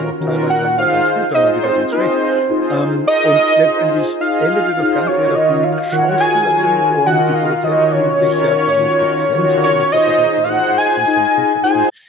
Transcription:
0.20 0.66 D#3 medium
0.20 0.67 C#4 medium
0.20 0.67 F4 medium
0.20 0.67 F#4 medium
0.20 0.67 A#4 loud
0.50 0.76 F#5 loud
0.78 1.24 D#4 medium
0.78 1.24 F4 medium
0.78 1.24 G#4 medium
0.78 1.24 C5 loud
0.78 1.31 F5 loud
1.34 1.81 D#4 medium
1.34 1.81 F4 medium
1.34 1.82 G#4 medium
1.34 1.82 C5 loud
1.34 1.47 D#5 loud
1.63 1.90 C5 medium
1.92 2.38 D#4 medium
1.92 2.38 F4 medium
1.92 2.38 G#4 medium
1.92 2.74 C5 medium
1.92 2.39 D#5 medium
2.49 2.95 D#4 medium
2.49 2.95 F4 medium
2.49 2.96 G#4 medium
2.49 2.96 C5 medium
3.06 3.52 D#4 medium
3.06 3.52 F4 medium
3.06 3.53 G#4 medium
3.06 3.53 A#4 medium
3.06 3.34 D#5 loud
3.35 3.89 D#5 loud
3.63 4.09 D#4 medium
3.63 4.10 F4 medium
3.63 4.10 G#4 medium
3.63 4.10 C5 medium
4.20 4.67 D#4 medium
4.20 4.67 F4 medium
4.20 4.67 G#4 medium
4.20 4.67 D#5 medium
4.20 5.08 F5 loud
4.78 5.07 D#4 medium
4.78 5.05 F4 medium
4.78 5.07 G#4 medium
4.78 5.07 C5 medium
5.06 5.76 D#3 medium
5.06 5.77 F4 medium
5.06 5.77 F#4 medium
5.06 5.77 A#4 medium
5.06 5.36 C#5 medium
5.06 5.77 C#5 medium
5.35 5.65 D#5 loud
5.64 5.94 F5 loud
5.92 6.38 D#3 medium
5.92 6.38 F4 medium
5.92 6.38 F#4 medium
5.92 6.38 A#4 medium
5.92 6.38 C#5 loud
5.92 6.20 F#5 loud
6.20 7.03 G#5 loud
6.49 6.95 D#3 medium
6.49 6.95 F4 medium
6.49 6.95 F#4 medium
6.49 6.96 A#4 medium
6.49 6.96 C#5 medium
7.06 7.53 D#3 medium
7.06 7.52 F4 medium
7.06 7.53 F#4 medium
7.06 7.53 A#4 medium
7.06 7.53 D#5 medium
7.06 7.36 F#5 loud
7.35 7.65 F5 medium
7.63 8.09 D#3 medium
7.63 8.10 F4 medium
7.63 8.10 F#4 medium
7.63 8.10 A#4 medium
7.63 8.10 C#5 loud
7.63 7.94 D#5 loud
7.92 9.63 C#5 loud
8.20 8.67 D#3 medium
8.20 8.67 F4 medium
8.20 8.67 F#4 medium
8.20 8.67 A#4 medium
8.20 8.67 C#5 loud
8.78 9.24 D#3 loud
8.78 9.24 F4 medium
8.78 9.24 F#4 medium
8.78 9.24 A#4 medium
8.78 9.24 C#5 loud
9.35 9.81 D#3 loud
9.35 9.81 F4 medium
9.35 9.81 F#4 medium
9.35 9.81 A#4 loud
9.35 9.81 C#5 loud
9.64 9.90 C#5 medium
9.92 10.38 D#4 medium
9.92 10.38 F4 medium
9.92 10.38 G#4 medium
9.92 10.38 C5 medium
9.92 10.45 D#5 loud
10.44 10.50 F5 medium
10.49 10.95 D#4 medium
10.49 10.95 F4 medium
10.49 10.96 G#4 medium
10.49 10.96 C5 loud
10.49 10.77 F#5 loud
10.78 11.60 G#5 loud
11.07 11.53 D#4 medium
11.07 11.53 F4 medium
11.07 11.53 G#4 medium
11.07 11.53 D#5 medium
11.63 11.90 D#4 medium
11.63 11.90 F4 medium
11.63 11.90 G#4 medium
11.63 11.90 C5 loud
11.63 11.90 G#5 loud

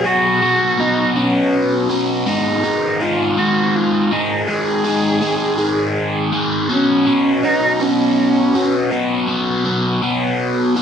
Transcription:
0.04 0.41 B2 medium
0.04 0.41 F#3 medium
0.04 0.42 B3 loud
0.04 0.81 F#4 loud
0.42 0.78 B2 loud
0.42 0.78 F#3 loud
0.42 0.79 B3 loud
0.78 1.16 B2 medium
0.78 1.15 F#3 loud
0.78 1.17 B3 loud
0.78 1.17 D#4 loud
1.16 1.89 B2 medium
1.16 1.89 F#3 loud
1.16 1.90 B3 loud
1.16 1.99 C#4 loud
1.89 2.26 B2 medium
1.89 2.24 F#3 loud
1.89 5.40 B3 medium
2.26 2.62 G#2 medium
2.26 2.63 D#3 medium
2.26 2.64 G#3 loud
2.26 3.02 D#4 loud
2.63 2.99 G#2 medium
2.63 3.00 D#3 loud
2.63 3.01 G#3 loud
3.00 3.36 G#2 medium
3.00 3.37 D#3 medium
3.00 3.37 G#3 loud
3.00 3.40 F4 loud
3.37 4.10 G#2 loud
3.37 4.11 D#3 medium
3.37 4.12 G#3 loud
3.37 3.77 F#4 loud
3.75 4.13 F4 medium
4.11 4.46 G#2 medium
4.11 4.48 D#3 loud
4.11 4.48 G#3 loud
4.11 4.48 D#4 medium
4.48 4.84 G#2 medium
4.48 4.84 D#3 loud
4.48 4.84 G#3 loud
4.48 6.29 G#4 loud
4.85 5.20 G#2 medium
4.85 5.21 D#3 loud
4.85 5.21 G#3 loud
5.21 5.56 G#2 medium
5.21 5.57 D#3 loud
5.21 5.58 G#3 loud
5.58 6.31 G#2 loud
5.58 6.31 D#3 loud
5.58 6.32 G#3 loud
6.32 6.67 G#2 medium
6.32 6.67 D#3 medium
6.32 6.67 G#3 loud
6.69 7.06 B2 loud
6.69 7.07 F#3 loud
6.69 7.07 B3 loud
6.69 7.45 C#4 loud
7.06 7.43 B2 medium
7.06 7.43 F#3 loud
7.06 7.44 B3 loud
7.43 7.79 B2 medium
7.43 7.80 F#3 loud
7.43 7.80 B3 loud
7.43 7.83 D#4 loud
7.80 8.53 B2 loud
7.80 8.54 F#3 loud
7.80 8.54 B3 loud
7.80 8.92 C#4 loud
8.54 8.90 B2 medium
8.54 8.90 F#3 medium
8.54 8.91 B3 loud
8.91 9.26 B2 loud
8.91 9.27 F#3 loud
8.91 10.39 B3 loud
8.91 9.28 B3 loud
9.28 9.64 B2 loud
9.28 9.64 F#3 loud
9.28 9.65 B3 loud
9.65 10.01 B2 medium
9.65 10.01 F#3 medium
9.65 10.02 B3 loud
10.02 10.75 B2 loud
10.02 10.76 F#3 loud
10.02 10.76 B3 loud
10.76 10.81 B2 medium
10.76 10.81 F#3 medium
10.76 10.81 B3 medium

